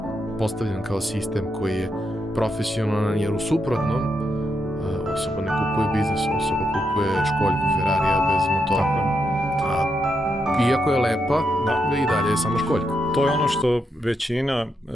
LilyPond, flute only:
\new Staff \with { instrumentName = "Flute" } { \time 4/4 \key d \major \tempo 4 = 72 r1 | r2 a''8 g''8 a''8 b''8 | a''2 g''2 | fis''4 b''8 a''8 cis'''8 r8 b''4 | }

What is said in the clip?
postavljen kao sistem koji je profesionalan, jer u suprotnom uh, osoba ne kupuje biznis, osoba kupuje školjku Ferrarija bez motora. Tako je. A iako je lepa, da. i dalje je samo školjka. To je ono što većina e,